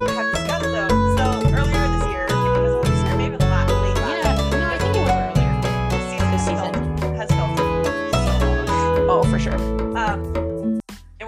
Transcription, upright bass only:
0.33 0.72 E2 medium
0.89 1.28 F#1 loud
1.45 2.03 E1 medium
2.29 2.68 B1 medium
2.85 3.24 E1 medium
3.40 3.99 F#1 medium
4.24 4.63 C#2 loud
4.79 5.18 F#1 loud
5.35 5.94 B1 medium
6.19 6.58 F#2 medium
6.74 7.13 D#2 loud
7.30 7.88 E2 loud
8.13 8.52 B1 loud
8.68 9.07 E2 medium
9.24 9.82 A1 medium
10.07 10.46 E2 loud

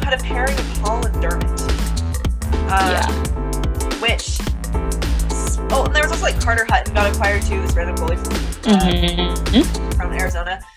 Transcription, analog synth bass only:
0.02 0.56 A1 loud
0.58 0.72 A1 loud
0.75 1.56 A1 loud
1.58 1.67 A1 loud
1.69 1.95 A1 loud
1.96 2.11 E2 loud
2.41 3.22 D2 loud
3.25 3.34 E2 medium
3.36 3.78 G1 loud
4.47 5.01 A1 loud
5.02 5.17 A1 loud
5.19 6.00 A1 loud
6.02 6.12 A1 loud
6.14 6.40 A1 loud
6.41 6.56 E2 loud
6.86 7.67 D2 loud
7.69 7.78 E2 loud
7.80 8.34 C2 loud
8.36 8.50 A1 loud
8.80 8.90 A1 loud
8.91 9.45 A1 loud
9.46 9.61 A1 loud
9.63 10.29 A1 loud

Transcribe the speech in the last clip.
had a pairing of Holl and Dermott. Um, yeah. Which. Oh, and there was also like Carter Hutton got acquired too, this random goalie from uh, Mhm. from Arizona